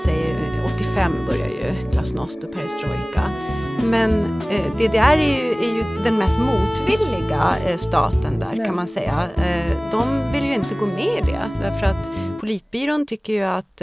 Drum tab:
HH |xxxxxxxxxx|xxxxxxxxxx|xxxxxxxxxx|xxxxxxxxxx|
SD |--o-o-o---|--o-o---o-|--o-o-----|--o-o-----|
BD |o--o--o---|o--o--o---|oo----o---|oo-o--o-o-|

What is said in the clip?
säger. 85 börjar ju glasnost och perestrojka. Men eh, DDR är ju, är ju den mest motvilliga eh, staten där Nej. kan man säga. Eh, de vill ju inte gå med i det därför att politbyrån tycker ju att